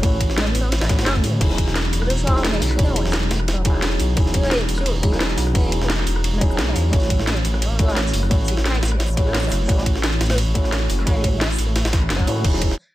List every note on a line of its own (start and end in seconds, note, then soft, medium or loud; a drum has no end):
0.00 0.28 A1 loud
0.00 0.88 A3 medium
0.00 0.02 C#4 medium
0.00 0.87 C#4 medium
0.00 0.03 E4 medium
0.00 0.88 E4 medium
0.00 0.04 F#4 medium
0.00 0.05 C#5 medium
0.00 kick loud
0.00 closed hi-hat medium
0.00 ride medium
0.04 0.88 F#4 medium
0.04 0.89 C#5 medium
0.20 kick medium
0.20 closed hi-hat loud
0.20 ride medium
0.29 0.54 A1 medium
0.29 snare medium
0.38 snare loud
0.38 closed hi-hat medium
0.38 ride medium
0.47 ride soft
0.55 0.80 A1 medium
0.55 open hi-hat medium
0.55 ride medium
0.72 snare loud
0.72 closed hi-hat medium
0.72 ride medium
0.81 1.06 A1 medium
0.81 snare loud
0.81 ride medium
0.88 0.94 A3 medium
0.88 0.94 C#4 medium
0.88 0.94 E4 medium
0.88 0.95 F#4 medium
0.88 0.95 C#5 medium
0.88 kick loud
0.88 snare soft
0.88 snare loud
0.88 closed hi-hat loud
0.88 ride medium
0.98 cross-stick soft
0.98 snare loud
0.98 ride medium
1.06 1.22 F#1 loud
1.06 snare loud
1.06 closed hi-hat medium
1.06 ride medium
1.16 kick medium
1.24 1.40 A2 loud
1.24 open hi-hat medium
1.24 ride medium
1.39 1.66 E1 loud
1.39 2.24 F#3 medium
1.39 2.25 C#4 medium
1.39 2.25 D#4 medium
1.39 2.26 E4 medium
1.39 kick loud
1.39 closed hi-hat medium
1.39 crash medium
1.39 ride medium
1.43 2.27 G#4 medium
1.50 snare soft
1.58 kick medium
1.58 closed hi-hat loud
1.58 ride medium
1.67 1.92 E1 medium
1.67 snare soft
1.76 snare loud
1.76 closed hi-hat medium
1.76 ride medium
1.85 ride soft
1.93 2.18 E1 medium
1.93 open hi-hat medium
1.93 ride medium
2.02 cross-stick medium
2.10 closed hi-hat medium
2.10 ride medium
2.19 2.43 E1 medium
2.26 2.32 F#3 medium
2.26 2.32 C#4 medium
2.26 2.32 D#4 medium
2.26 2.32 E4 medium
2.26 2.33 G#4 medium
2.26 kick loud
2.26 closed hi-hat loud
2.26 ride medium
2.36 cross-stick soft
2.36 snare soft
2.45 2.60 E1 loud
2.45 snare loud
2.45 closed hi-hat medium
2.45 ride medium
2.62 2.78 B1 loud
2.62 open hi-hat medium
2.71 cross-stick soft
2.77 3.04 E1 loud
2.77 3.62 F#3 medium
2.77 3.63 C#4 medium
2.77 3.63 D#4 medium
2.77 3.64 E4 medium
2.77 kick loud
2.77 closed hi-hat medium
2.77 ride medium
2.81 3.65 G#4 medium
2.96 closed hi-hat loud
2.96 ride medium
3.05 3.30 E1 medium
3.05 snare medium
3.13 snare loud
3.13 closed hi-hat medium
3.13 ride medium
3.23 ride soft
3.31 3.56 E1 medium
3.31 snare loud
3.31 open hi-hat medium
3.31 ride medium
3.40 cross-stick medium
3.48 snare loud
3.48 closed hi-hat medium
3.48 ride medium
3.57 3.81 E1 medium
3.64 3.70 F#3 medium
3.64 3.70 C#4 medium
3.64 3.70 D#4 medium
3.64 3.70 E4 medium
3.64 3.71 G#4 medium
3.64 kick loud
3.64 closed hi-hat loud
3.64 ride medium
3.74 cross-stick soft
3.82 3.98 E1 medium
3.82 snare loud
3.82 closed hi-hat medium
3.82 ride medium
4.00 4.16 B1 loud
4.00 open hi-hat medium
4.00 ride medium
4.15 4.42 E1 loud
4.15 5.00 F#3 medium
4.15 5.01 C#4 medium
4.15 5.01 D#4 medium
4.15 5.02 E4 medium
4.15 kick loud
4.15 closed hi-hat medium
4.15 ride medium
4.19 5.02 G#4 medium
4.26 snare soft
4.34 kick medium
4.34 closed hi-hat medium
4.34 ride medium
4.43 4.68 E1 medium
4.43 snare soft
4.51 snare loud
4.51 closed hi-hat medium
4.51 ride medium
4.61 ride soft
4.69 4.94 E1 medium
4.69 open hi-hat medium
4.69 ride medium
4.78 cross-stick soft
4.86 closed hi-hat medium
4.86 ride medium
4.95 5.19 E1 medium
5.02 5.07 F#3 medium
5.02 5.08 C#4 medium
5.02 5.08 D#4 medium
5.02 5.08 E4 medium
5.02 5.09 G#4 medium
5.02 kick loud
5.02 closed hi-hat medium
5.02 ride medium
5.12 cross-stick soft
5.12 snare soft
5.20 5.36 E1 loud
5.20 snare loud
5.20 closed hi-hat medium
5.20 ride medium
5.38 5.53 B1 loud
5.38 open hi-hat medium
5.47 cross-stick soft
5.53 5.80 E1 loud
5.53 6.38 F#3 medium
5.53 6.39 C#4 medium
5.53 6.39 D#4 medium
5.53 6.40 E4 medium
5.53 kick loud
5.53 closed hi-hat medium
5.53 ride medium
5.57 6.41 G#4 medium
5.72 closed hi-hat medium
5.72 ride medium
5.81 6.05 E1 medium
5.81 snare medium
5.90 snare loud
5.90 closed hi-hat medium
5.90 ride medium
5.99 snare soft
5.99 ride soft
6.07 6.32 E1 medium
6.07 open hi-hat medium
6.07 ride medium
6.16 cross-stick soft
6.24 closed hi-hat medium
6.24 ride medium
6.33 6.60 E1 medium
6.40 6.45 F#3 medium
6.40 6.46 C#4 medium
6.40 6.46 D#4 medium
6.40 6.46 E4 medium
6.40 6.47 G#4 medium
6.40 kick loud
6.40 closed hi-hat medium
6.40 ride medium
6.50 cross-stick soft
6.59 6.74 B1 medium
6.59 snare loud
6.59 closed hi-hat medium
6.59 ride medium
6.76 6.92 E2 loud
6.76 open hi-hat medium
6.76 ride medium
6.91 7.18 A1 loud
6.91 7.76 A3 medium
6.91 7.77 C#4 medium
6.91 7.77 E4 medium
6.91 7.78 F#4 medium
6.91 kick loud
6.91 closed hi-hat medium
6.91 ride medium
6.96 7.79 C#5 medium
7.02 snare soft
7.10 kick medium
7.10 closed hi-hat medium
7.10 ride medium
7.19 7.43 A1 medium
7.19 snare soft
7.27 snare loud
7.27 closed hi-hat medium
7.27 ride medium
7.37 ride soft
7.45 7.70 A1 medium
7.45 open hi-hat medium
7.45 ride medium
7.54 cross-stick soft
7.62 closed hi-hat medium
7.62 ride medium
7.71 7.95 A1 medium
7.78 7.83 A3 medium
7.78 7.84 C#4 medium
7.78 7.84 E4 medium
7.78 7.84 F#4 medium
7.78 7.85 C#5 medium
7.78 kick loud
7.78 closed hi-hat medium
7.78 ride medium
7.88 cross-stick soft
7.88 snare soft
7.96 8.12 A1 loud
7.96 snare loud
7.96 closed hi-hat medium
7.96 ride medium
8.14 8.29 F#1 loud
8.14 open hi-hat medium
8.23 cross-stick soft
8.29 8.56 A1 loud
8.29 9.14 A3 medium
8.29 9.15 C#4 medium
8.29 9.15 E4 medium
8.29 9.16 F#4 medium
8.29 kick loud
8.29 closed hi-hat medium
8.29 ride medium
8.33 9.16 C#5 medium
8.48 closed hi-hat loud
8.48 ride medium
8.57 8.81 A1 medium
8.57 snare medium
8.66 snare loud
8.66 closed hi-hat medium
8.66 ride medium
8.75 ride soft
8.83 9.08 A1 medium
8.83 snare loud
8.83 open hi-hat medium
8.83 ride medium
8.92 cross-stick soft
9.00 snare loud
9.00 closed hi-hat medium
9.00 ride medium
9.09 9.33 A1 medium
9.16 9.21 A3 medium
9.16 9.22 C#4 medium
9.16 9.22 E4 medium
9.16 9.22 F#4 medium
9.16 9.22 C#5 loud
9.16 kick loud
9.16 closed hi-hat medium
9.16 ride medium
9.26 cross-stick soft
9.34 9.50 A1 medium
9.34 snare loud
9.34 closed hi-hat medium
9.34 ride medium
9.52 9.67 F#1 loud
9.52 open hi-hat medium
9.52 ride medium
9.67 9.94 A1 loud
9.67 10.52 A3 medium
9.67 10.53 C#4 medium
9.67 10.53 E4 medium
9.67 10.54 F#4 medium
9.67 kick loud
9.67 closed hi-hat medium
9.67 ride medium
9.71 10.54 C#5 medium
9.78 snare soft
9.86 kick medium
9.86 closed hi-hat loud
9.86 ride medium
9.95 10.19 A1 medium
9.95 snare soft
10.03 snare loud
10.03 closed hi-hat medium
10.03 ride medium
10.13 ride soft
10.21 10.46 A1 medium
10.21 snare loud
10.21 open hi-hat medium
10.21 ride medium
10.30 cross-stick soft
10.30 snare loud
10.30 ride medium
10.38 closed hi-hat medium
10.38 ride medium
10.47 10.71 A1 medium
10.54 10.59 A3 medium
10.54 10.59 C#4 medium
10.54 10.60 E4 medium
10.54 10.60 F#4 medium
10.54 10.60 C#5 loud
10.54 kick loud
10.54 closed hi-hat loud
10.54 ride medium
10.64 cross-stick soft
10.64 snare soft
10.72 10.88 A1 medium
10.72 snare loud
10.72 closed hi-hat medium
10.72 ride medium
10.90 11.05 F#1 loud
10.90 open hi-hat medium
10.99 cross-stick soft
11.05 11.32 A1 loud
11.05 11.90 A3 medium
11.05 11.91 C#4 medium
11.05 11.91 E4 medium
11.05 11.92 F#4 medium
11.05 kick loud
11.05 closed hi-hat medium
11.05 ride medium
11.09 11.92 C#5 medium
11.24 kick medium
11.24 closed hi-hat loud
11.24 ride medium
11.33 11.57 A1 medium
11.41 snare loud
11.41 closed hi-hat medium
11.41 ride medium
11.51 ride soft
11.59 11.83 A1 medium
11.59 open hi-hat medium
11.59 ride medium
11.76 snare loud
11.76 closed hi-hat medium
11.76 ride medium
11.85 12.09 A1 medium
11.85 snare loud
11.85 ride medium
11.93 kick loud
11.93 snare soft
11.93 snare loud
11.93 closed hi-hat loud
11.93 ride medium
12.02 cross-stick soft
12.10 12.26 F#1 loud
12.10 snare loud
12.10 closed hi-hat medium
12.10 ride medium
12.19 kick medium
12.27 12.43 A2 loud
12.27 12.34 A3 medium
12.27 12.35 C#4 medium
12.27 12.35 E4 medium
12.27 12.35 F#4 medium
12.27 12.36 C#5 medium
12.27 open hi-hat medium
12.27 ride medium
12.43 12.69 E1 loud
12.43 12.79 F#3 medium
12.43 12.79 C#4 medium
12.43 12.79 D#4 medium
12.43 12.79 E4 medium
12.43 kick loud
12.43 closed hi-hat medium
12.43 ride medium
12.43 crash loud
12.47 12.79 G#4 medium
12.54 snare soft
12.62 kick medium
12.62 closed hi-hat loud
12.62 ride medium
12.71 12.79 E1 medium
12.71 snare soft